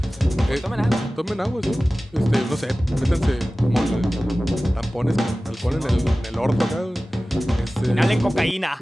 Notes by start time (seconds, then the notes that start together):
0.03 closed hi-hat, mid tom
0.13 shaker
0.21 G#1, kick, closed hi-hat, mid tom
0.30 shaker
0.39 kick, snare, closed hi-hat, mid tom
0.56 closed hi-hat
0.66 mid tom
0.74 D#1
0.84 mid tom
0.92 snare, closed hi-hat
0.97 shaker
1.02 mid tom
1.28 closed hi-hat, mid tom
1.45 mid tom
1.63 G#1, closed hi-hat, mid tom
1.73 shaker
1.81 kick, closed hi-hat
1.86 closed hi-hat
1.91 closed hi-hat, mid tom
1.95 closed hi-hat
1.99 closed hi-hat
2.16 D#1, mid tom
2.26 mid tom
2.34 snare, closed hi-hat
2.44 shaker
2.46 shaker
2.49 mid tom, shaker
2.52 shaker
2.55 shaker
2.58 shaker
2.62 shaker
2.70 closed hi-hat, mid tom
2.79 kick
2.87 F#1, closed hi-hat, mid tom
2.92 mid tom
2.97 mid tom, shaker
3.01 G#1, kick, mid tom
3.05 closed hi-hat
3.15 shaker
3.23 kick, snare, closed hi-hat, mid tom
3.41 closed hi-hat, mid tom
3.58 D#1, mid tom
3.76 A#1, snare, closed hi-hat
3.86 shaker
3.94 mid tom
4.04 mid tom
4.12 closed hi-hat
4.21 mid tom
4.30 closed hi-hat
4.47 G#1, closed hi-hat, mid tom
4.57 shaker
4.65 kick, closed hi-hat, mid tom
4.83 closed hi-hat, mid tom
5.01 D#1
5.10 mid tom
5.18 snare, closed hi-hat
5.28 mid tom, shaker
5.46 mid tom, shaker
5.54 closed hi-hat
5.57 closed hi-hat
5.60 kick, closed hi-hat
5.72 closed hi-hat, mid tom
5.81 shaker
5.89 G#1, kick, closed hi-hat, mid tom
5.99 shaker
6.07 kick, snare, closed hi-hat, mid tom
6.24 closed hi-hat
6.34 mid tom
6.42 D#1
6.52 mid tom
6.60 snare, closed hi-hat
6.70 mid tom, shaker
6.96 closed hi-hat, mid tom
7.13 closed hi-hat, mid tom
7.31 G#1, closed hi-hat, mid tom
7.41 shaker
7.49 kick, snare, closed hi-hat
7.59 mid tom
7.67 closed hi-hat
7.76 mid tom
7.84 D#1, closed hi-hat
8.02 snare, closed hi-hat
8.12 shaker
8.20 G#1, closed hi-hat, mid tom
8.30 shaker
8.38 closed hi-hat, mid tom